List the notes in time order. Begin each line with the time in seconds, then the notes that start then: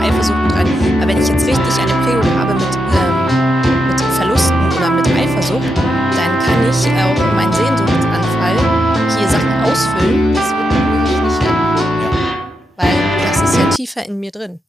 Already playing: D2 D3 A3 D4 E4 F#4
0.09 A3 D4 F#4 A4, kick, snare
0.44 D4 F#4 A4, mid tom
0.64 snare
0.79 D2 D3 A3 D4 F#4 A4, kick, snare
1.14 D4 F#4 A4, floor tom
1.34 kick
1.50 C2 C3 G3 C4 E4 G4, kick, crash
1.85 C2 E3 C4 E4 G4, closed hi-hat
2.21 C2 E3 G3 C4 E4 G4, kick, snare, closed hi-hat
2.56 G3 E4 F#4, closed hi-hat
2.60 C4
2.91 G2 C3 G3 C4 E4, kick, closed hi-hat
2.95 G4
3.26 C3 C4 E4 G4, closed hi-hat
3.31 C4
3.63 C2 G3 C4 E4 G4, kick, snare, closed hi-hat
3.98 E3 C4 E4 G4 A4, closed hi-hat
4.34 E2 C3 G3 C4 E4 G4, kick, closed hi-hat
4.71 E3 C4 E4 G4, closed hi-hat
5.05 C2 E3 G3 C4 D4 E4 G4, kick, snare, closed hi-hat
5.41 G3 C4 E4 G4, closed hi-hat
5.61 snare
5.76 G2 C3 G3 C4 E4 G4, kick, closed hi-hat
6.11 C4 E4 G4, closed hi-hat
6.47 B1 G3 C4 E4 G4, kick, snare, closed hi-hat
6.82 E3 C4 D4 E4 G4, closed hi-hat
6.88 A3 B3
6.93 C4 D4
6.99 E4 F4
7.05 G4 A4
7.10 B4 C5
7.15 A1 A2 E3 A3 C4 E4 A4 D5, kick, closed hi-hat
7.19 A2 A3 A4
7.50 A1 E4 A4, closed hi-hat
7.54 E3 A3 C4 E4
7.87 A1 E3 A3 C4 E4 G4 A4, kick, snare, closed hi-hat
8.22 A3 C4 E4 F#4 A4, closed hi-hat
8.57 E2 A2 E3 A3 C4 E4, kick, closed hi-hat
8.61 E4 A4
8.91 A2 C4 A4, closed hi-hat
8.96 A3 C4 E4
9.29 C2 A3 C4 E4 A4, kick, snare, closed hi-hat
9.64 E3 A3 C4 E4 A4, closed hi-hat
9.98 D2 D3 A3 D4 F#4 A4 F#5, kick, closed hi-hat
10.02 A4
10.34 A3 D4 G4 A4, closed hi-hat
10.70 D2 D3 A3 D4 A4, kick, snare, closed hi-hat
11.04 A3 D4 F#4 A4, closed hi-hat
11.24 F#4
11.40 A1 D3 A3 D4 F#4 A4, kick, closed hi-hat
11.45 E4
11.75 D4 F#4 A4, closed hi-hat
11.80 F#4
12.12 kick, crash
12.81 G1 G2 E3 G3 B3 D4 E4 G4, kick, crash
13.16 E3 G3 B3 D4 G4, ride, tambourine
13.36 G1 E4, kick
13.52 G2 E3 G3 B3 D4 E4 G4, snare, ride, tambourine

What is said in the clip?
Eifersucht mit rein. Weil wenn ich jetzt richtig eine Prägung habe mit, ähm, mit Verlusten oder mit Eifersucht, dann kann ich auch in meinen Sehnsuchtsanfall hier Sachen ausfüllen. Das wird mich nicht retten. Ja. Weil das ist ja tiefer in mir drin.